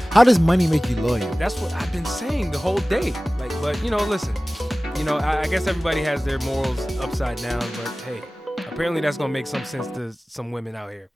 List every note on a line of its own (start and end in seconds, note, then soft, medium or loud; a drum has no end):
0.00 0.32 E4 medium
0.00 0.41 F#4 medium
0.00 0.32 A4 medium
0.00 0.32 C#5 medium
0.00 4.19 F#5 medium
0.00 closed hi-hat medium
0.00 tambourine soft
0.11 0.20 A1 medium
0.11 0.94 G3 medium
0.11 0.94 B3 medium
0.11 0.94 D4 medium
0.11 0.94 E4 medium
0.11 0.94 F#4 loud
0.11 open hi-hat loud
0.11 tambourine medium
0.25 closed hi-hat medium
0.25 tambourine soft
0.36 0.66 E2 loud
0.36 4.19 G3 medium
0.36 4.19 D4 medium
0.36 2.27 B4 medium
0.36 kick loud
0.36 tambourine soft
0.49 cross-stick medium
0.49 closed hi-hat medium
0.49 tambourine soft
0.60 open hi-hat loud
0.60 tambourine medium
0.73 0.81 E2 medium
0.73 0.86 B4 medium
0.73 closed hi-hat medium
0.73 tambourine soft
0.84 kick loud
0.84 snare loud
0.84 tambourine soft
0.97 1.15 G3 medium
0.97 1.15 B3 medium
0.97 1.15 D4 medium
0.97 1.15 E4 medium
0.97 1.15 F#4 loud
1.08 1.17 D2 loud
1.08 cross-stick medium
1.08 open hi-hat loud
1.08 tambourine medium
1.21 2.02 G3 loud
1.21 2.02 B3 medium
1.21 2.02 D4 medium
1.21 2.03 E4 medium
1.21 2.03 F#4 loud
1.21 closed hi-hat medium
1.21 tambourine soft
1.32 kick loud
1.32 tambourine soft
1.45 1.94 A4 medium
1.45 closed hi-hat soft
1.57 2.00 E2 loud
1.57 open hi-hat loud
1.57 tambourine medium
1.70 closed hi-hat medium
1.70 tambourine soft
1.80 kick loud
1.80 snare loud
1.80 tambourine soft
1.94 closed hi-hat medium
2.04 2.14 B1 medium
2.04 2.87 G3 medium
2.04 2.87 B3 medium
2.04 2.88 D4 medium
2.04 2.88 E4 medium
2.04 2.88 F#4 loud
2.04 open hi-hat loud
2.04 tambourine medium
2.18 closed hi-hat medium
2.18 tambourine soft
2.29 2.60 E2 loud
2.29 2.64 D5 medium
2.29 6.12 C#6 medium
2.29 kick loud
2.29 tambourine soft
2.42 cross-stick medium
2.42 closed hi-hat medium
2.42 tambourine soft
2.53 open hi-hat loud
2.53 tambourine medium
2.66 2.74 E2 loud
2.66 3.34 B4 medium
2.66 open hi-hat medium
2.66 tambourine soft
2.77 kick loud
2.77 snare loud
2.77 tambourine soft
2.90 3.12 G3 medium
2.90 3.12 B3 medium
2.90 3.12 D4 medium
2.90 3.12 E4 medium
2.90 3.12 F#4 loud
3.02 3.11 D2 loud
3.02 kick medium
3.02 open hi-hat loud
3.02 tambourine medium
3.14 3.47 G3 medium
3.14 3.47 B3 medium
3.14 3.47 D4 medium
3.14 3.48 E4 medium
3.14 3.48 F#4 medium
3.14 closed hi-hat medium
3.14 tambourine soft
3.26 kick loud
3.26 tambourine soft
3.39 closed hi-hat soft
3.50 3.93 E2 loud
3.50 3.96 G3 medium
3.50 3.96 B3 medium
3.50 3.96 D4 medium
3.50 3.96 E4 medium
3.50 3.96 G4 medium
3.50 3.87 A4 medium
3.50 open hi-hat loud
3.50 tambourine medium
3.63 closed hi-hat medium
3.63 tambourine soft
3.74 kick loud
3.74 snare loud
3.74 tambourine soft
3.87 closed hi-hat medium
3.98 4.08 B1 medium
3.98 4.81 A3 medium
3.98 4.81 C#4 medium
3.98 4.81 D4 medium
3.98 4.81 E4 medium
3.98 4.81 F#4 loud
3.98 open hi-hat loud
3.98 tambourine medium
4.12 closed hi-hat medium
4.12 tambourine soft
4.23 4.54 D2 loud
4.23 8.06 E4 medium
4.23 8.06 F#4 medium
4.23 8.06 A4 medium
4.23 kick loud
4.23 tambourine soft
4.36 cross-stick medium
4.36 closed hi-hat medium
4.36 tambourine soft
4.47 open hi-hat loud
4.47 tambourine medium
4.60 4.68 D2 medium
4.60 4.73 B4 medium
4.60 closed hi-hat medium
4.60 tambourine soft
4.71 kick loud
4.71 snare loud
4.71 tambourine soft
4.84 5.02 A3 loud
4.84 5.02 C#4 medium
4.84 5.02 D4 medium
4.84 5.02 E4 medium
4.84 5.02 F#4 loud
4.95 5.04 A1 loud
4.95 cross-stick medium
4.95 open hi-hat loud
4.95 tambourine medium
5.08 5.89 A3 loud
5.08 5.89 C#4 medium
5.08 5.89 D4 medium
5.08 5.90 E4 medium
5.08 5.90 F#4 loud
5.08 closed hi-hat medium
5.08 tambourine soft
5.19 kick loud
5.19 tambourine soft
5.33 5.81 A4 medium
5.33 closed hi-hat soft
5.44 5.87 D2 loud
5.44 open hi-hat loud
5.44 tambourine medium
5.57 5.66 F#4 loud
5.57 closed hi-hat medium
5.57 tambourine soft
5.67 5.83 E4 medium
5.67 kick loud
5.67 snare loud
5.67 tambourine soft
5.81 closed hi-hat medium
5.91 6.01 A1 loud
5.91 6.74 A3 medium
5.91 6.74 C#4 medium
5.91 6.75 D4 medium
5.91 6.75 E4 medium
5.91 6.75 F#4 loud
5.91 open hi-hat loud
5.91 tambourine medium
6.05 closed hi-hat medium
6.05 tambourine soft
6.16 6.47 D2 loud
6.16 8.08 B4 medium
6.16 kick loud
6.16 tambourine soft
6.29 cross-stick medium
6.29 closed hi-hat medium
6.29 tambourine soft
6.40 open hi-hat loud
6.40 tambourine medium
6.54 6.61 D2 loud
6.54 open hi-hat medium
6.54 tambourine soft
6.64 kick loud
6.64 snare loud
6.64 tambourine soft
6.77 6.99 A3 medium
6.77 6.99 C#4 medium
6.77 6.99 D4 medium
6.77 6.99 E4 medium
6.77 6.99 F#4 loud
6.77 closed hi-hat soft
6.77 tambourine soft
6.89 6.98 A1 loud
6.89 7.04 F#4 medium
6.89 kick medium
6.89 open hi-hat loud
6.89 tambourine medium
7.02 7.34 A3 medium
7.02 7.34 C#4 medium
7.02 7.35 D4 medium
7.02 7.35 E4 medium
7.02 7.35 F#4 medium
7.02 closed hi-hat medium
7.02 tambourine soft
7.13 kick loud
7.13 tambourine soft
7.26 cross-stick medium
7.26 closed hi-hat soft
7.37 open hi-hat loud
7.37 tambourine medium
7.50 7.58 A1 medium
7.50 8.10 F#4 medium
7.50 closed hi-hat medium
7.50 tambourine soft
7.61 snare loud
7.61 tambourine soft
7.74 snare soft
7.74 closed hi-hat medium
7.74 tambourine soft
7.85 8.34 G3 medium
7.85 8.34 B3 medium
7.85 8.34 D4 medium
7.85 8.34 E4 medium
7.85 8.34 F#4 loud
7.85 open hi-hat loud
7.85 tambourine medium
7.99 closed hi-hat medium
7.99 tambourine soft
8.10 9.98 E3 medium
8.10 9.98 G3 medium
8.10 9.98 D4 medium
8.10 9.98 B4 medium
8.10 9.98 F#5 medium
8.23 cross-stick medium
8.47 8.60 B4 medium
8.58 snare loud
8.71 8.89 G3 medium
8.71 8.89 B3 medium
8.71 8.89 D4 medium
8.71 8.89 E4 medium
8.71 8.89 F#4 loud
8.82 cross-stick medium
8.95 9.76 G3 medium
8.95 9.76 B3 medium
8.95 9.77 D4 medium
8.95 9.77 E4 medium
8.95 9.77 F#4 loud
9.20 9.68 A4 medium
9.54 snare loud
9.78 9.98 G3 medium
9.78 9.98 B3 medium
9.78 9.98 D4 medium
9.78 9.98 E4 medium
9.78 9.98 F#4 medium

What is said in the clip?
How does money make you loyal? That's what I've been saying the whole day. Like, but you know, listen, you know, I, I guess everybody has their morals upside down, but hey, apparently that's gonna make some sense to some women out here.